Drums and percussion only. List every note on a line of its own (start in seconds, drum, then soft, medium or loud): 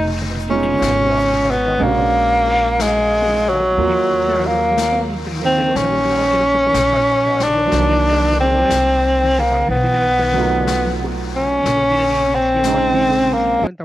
0.82 brush sweep soft
0.82 snare soft
0.82 hi-hat pedal soft
1.81 brush sweep soft
2.80 brush sweep soft
2.80 snare soft
2.80 hi-hat pedal soft
3.78 brush sweep soft
4.77 brush sweep soft
4.77 snare soft
4.77 hi-hat pedal soft
5.76 brush sweep soft
5.76 snare soft
6.74 brush sweep soft
6.74 snare soft
6.74 hi-hat pedal soft
7.40 snare soft
7.72 brush sweep soft
7.72 snare soft
8.70 brush sweep soft
8.70 snare soft
8.70 hi-hat pedal medium
9.69 brush sweep soft
10.67 brush sweep soft
10.67 snare soft
10.67 hi-hat pedal soft
11.66 brush sweep soft
11.66 snare soft
12.64 brush sweep soft
12.64 snare soft
12.64 hi-hat pedal soft
13.62 brush sweep soft